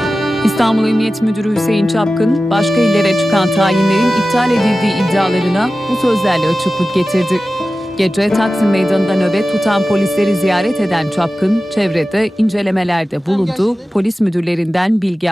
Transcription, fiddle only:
0.00 1.03 G4 medium
2.56 3.57 D5 medium
3.55 4.61 B4 medium
4.59 5.01 A4 medium
4.99 5.10 B4 medium
5.08 5.22 A4 medium
5.20 5.30 G4 medium
5.29 5.42 A4 medium
5.41 5.69 G4 medium
5.68 7.08 C5 medium
7.07 7.23 D5 soft
7.21 7.36 C5 soft
7.35 7.48 B4 soft
7.46 7.60 C5 soft
8.31 12.00 D5 soft

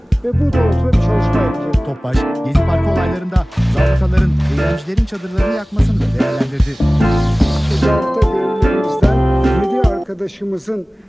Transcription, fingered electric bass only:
0.33 0.51 F1 medium
0.53 0.89 E1 medium
0.94 1.47 A1 medium
2.55 3.09 F1 medium
3.57 3.75 A#1 medium
3.78 4.13 C2 medium
4.18 4.71 D2 loud
5.79 6.15 A1 medium
6.81 6.99 D2 medium
7.01 7.37 A1 medium
7.41 7.95 D2 loud
9.04 9.57 C2 medium

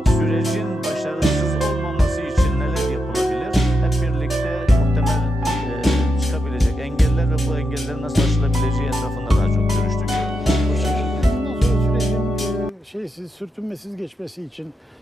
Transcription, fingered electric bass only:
0.06 1.19 A2 medium
1.22 2.34 D2 medium
2.38 3.50 C2 medium
3.54 4.66 B1 medium
4.69 5.81 A1 medium
5.85 6.97 C#2 medium
6.99 8.12 B1 medium
8.16 9.28 A1 medium
9.30 10.43 G#1 medium
10.46 11.58 C#2 medium
11.61 12.69 B1 medium

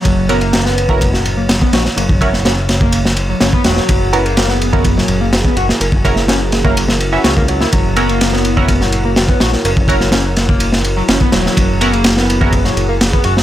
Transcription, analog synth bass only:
0.05 1.67 F#1 loud
1.73 1.89 A#1 medium
1.97 3.34 F#1 loud
3.41 3.57 F#1 loud
3.64 3.81 E1 medium
3.89 5.03 F#1 medium
5.08 5.50 F#1 loud
5.56 5.72 F#1 medium
5.80 7.18 F#1 loud
7.24 7.66 C#2 medium
7.73 9.34 F#1 loud
9.40 9.57 A#1 medium
9.65 11.02 F#1 loud
11.09 11.25 F#1 loud
11.32 11.49 E1 medium
11.57 12.71 F#1 loud
12.76 13.18 F#1 loud
13.25 13.41 F#1 medium

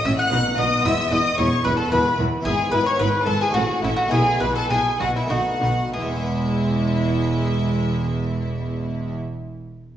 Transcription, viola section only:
0.06 0.14 C#4 medium
0.32 0.40 D#4 medium
0.59 0.67 D#4 medium
0.85 0.93 E4 medium
1.11 1.19 E4 medium
1.38 1.46 E4 medium
1.65 1.73 E4 medium
1.92 2.00 E4 medium
2.19 2.27 E4 medium
2.45 2.53 E4 medium
2.73 2.81 E4 medium
3.00 3.08 E4 medium
3.27 3.35 E4 medium
3.55 3.63 C#4 medium
3.84 3.92 C#4 medium
4.11 4.19 E4 medium
4.40 4.48 E4 medium
4.70 4.78 E4 medium
5.00 5.08 E4 medium
5.30 5.38 D#4 medium
5.61 5.69 D#4 medium
5.93 9.13 G#3 medium

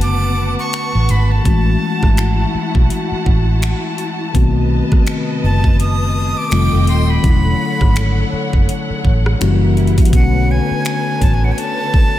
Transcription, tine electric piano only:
0.00 1.41 D3 medium
0.00 1.41 A3 medium
0.00 1.42 B3 medium
0.00 1.42 C#4 medium
0.00 1.43 F#4 medium
1.44 4.30 E3 medium
1.44 4.30 G#3 medium
1.44 4.31 A3 medium
1.44 4.31 C#4 medium
1.44 4.32 F#4 medium
4.33 6.47 D#3 medium
4.33 6.47 A3 medium
4.33 6.48 B3 medium
4.33 6.48 C4 medium
4.33 6.49 F#4 medium
6.51 7.24 D#3 medium
6.51 7.24 G3 medium
6.51 7.24 A3 medium
6.51 7.24 C4 medium
6.51 7.25 F4 medium
7.22 9.36 D3 medium
7.22 9.36 F#3 medium
7.22 7.32 G#3 medium
7.22 9.37 C#4 medium
7.22 9.38 E4 medium
7.31 9.40 A3 medium
9.40 10.13 E3 medium
9.40 10.13 G3 medium
9.40 10.13 A#3 medium
9.40 10.13 C#4 medium
9.40 10.14 F#4 medium
10.11 12.19 D3 medium
10.11 12.19 A3 medium
10.11 12.19 B3 medium
10.11 12.19 C#4 medium
10.11 12.19 F#4 medium

